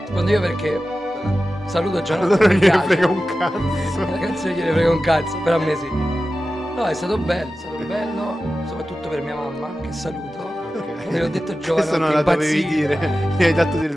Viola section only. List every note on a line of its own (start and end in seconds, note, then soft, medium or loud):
0.08 0.46 B3 soft
0.08 0.46 D4 soft
0.47 1.60 B3 soft
0.47 1.60 D4 soft
1.61 2.40 B3 soft
1.61 2.40 D4 soft
2.80 3.55 C4 soft
2.80 3.55 E4 soft
3.56 3.93 C4 soft
3.56 3.93 D4 soft
3.94 4.72 C4 soft
3.94 4.72 D4 soft
5.12 5.90 B3 soft
5.12 5.90 D4 soft
5.91 6.31 C4 soft
5.91 6.32 D#4 soft
6.32 7.14 C4 soft
6.32 7.15 D#4 soft
7.57 8.40 A#3 soft
7.57 8.40 D#4 soft
8.41 8.84 A#3 soft
8.41 8.85 D#4 soft
8.86 9.78 A#3 soft
8.86 9.78 D#4 soft
10.26 11.19 D4 soft
10.26 11.19 G4 soft
11.20 11.66 D4 soft
11.20 11.67 F#4 soft
11.68 12.61 D4 soft
11.68 12.62 F#4 soft
13.06 13.82 B3 medium
13.06 13.82 D4 soft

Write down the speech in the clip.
Rispondo io perché quella saluto Giovanotti. Allora mi gliene frega un cazzo. Ragazzi, non gliene frega un cazzo, però a me sì. No, è stato bello, è stato bello, soprattutto per mia mamma, che saluto. Ok. Quando le ho detto Giovanotti, Questo non la dovevi dire. Mi hai dato del